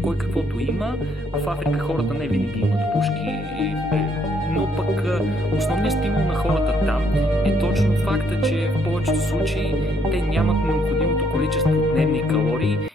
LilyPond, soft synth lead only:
\new Staff \with { instrumentName = "Soft synth lead" } { \time 4/4 \key aes \lydian \tempo 4 = 93 r1 | f''4 g''4 aes''4 ees''8. r16 | r8 ees''16 g''8. f''8 ees''4 d''8. r16 | r1 |
bes'4. c''8 bes'4 c''8. r16 | }